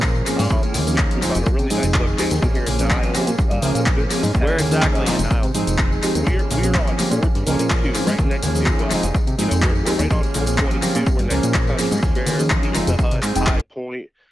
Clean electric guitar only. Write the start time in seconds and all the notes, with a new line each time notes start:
0.02 F3 A#3 C#4 G#4
0.15 A#3 C#4 G#4
0.26 F3 A#3 C#4 G#4
0.38 A#3 C#4 G#4
0.50 F3 A#3 C#4 G#4
0.74 F3 A#3 C#4 G#4
0.99 C#4 G#4
1.22 C4 D#4 G#4
1.34 D#4 G#4
1.70 C4 D#4 G#4
1.95 G#4
2.06 D#4 G#4
2.18 C4 D#4 G#4
2.30 D#4 G#4
2.42 F3 A#3 C#4 G#4
2.66 F3 A#3 C#4 G#4
2.90 F3 A#3 C#4 G#4
3.14 F3 A#3 C#4 G#4
3.26 A#3 C#4 G#4
3.61 F3 A#3 C#4 G#4
3.86 F3 G#4
3.98 A#3 C#4 G#4
4.09 F3 A#3 C#4 G#4
4.22 A#3 C#4 G#4
4.34 F3 A#3 C#4 G#4
4.58 F3 A#3 C#4 G#4
4.82 A#3 G#4
5.06 F3 C4 D#4 G#4
5.18 C4 D#4 G#4
5.54 F3 C4 D#4 G#4
5.78 F3 C4 D#4 G#4
5.91 C4 D#4 G#4
6.02 F3 C4 D#4 G#4
6.15 C4 D#4 G#4
6.26 F3 A#3 C#4 G#4
6.50 F3 A#3 C#4 G#4
6.74 F3 A#3 C#4
6.98 F3 A#3 C#4 G#4
7.11 A#3 C#4 G#4
7.46 F3 A#3 C#4 G#4
7.70 F3 A#3 C#4 G#4
7.83 A#3 C#4 G#4
7.94 F3 A#3 C#4 G#4
8.07 A#3 C#4 G#4
8.18 F3 A#3 C#4 G#4
8.42 F3 A#3 C#4 G#4
8.66 F3 A#3 C#4 G#4
8.90 C4 D#4 G#4
9.03 D#4 G#4
9.38 C4 D#4 G#4
9.64 G#4
9.75 D#4 G#4
9.86 C4 D#4 G#4
9.99 D#4 G#4
10.10 F3 A#3 C#4 G#4
10.34 F3 A#3 C#4 G#4
10.59 A#3 C#4 G#4
10.82 F3 A#3 C#4 G#4
10.95 A#3 C#4 G#4
11.30 F3 A#3 C#4 G#4
11.54 F3 A#3 C#4 G#4
11.67 A#3 C#4 G#4
11.78 F3 A#3 C#4 G#4
11.91 A#3 C#4 G#4
12.02 F3 A#3 C#4 G#4
12.26 F3 A#3 C#4 G#4
12.52 G#4
12.74 C4 D#4 G#4
12.87 D#4 G#4
13.22 C4 D#4 G#4
13.47 C4 D#4 G#4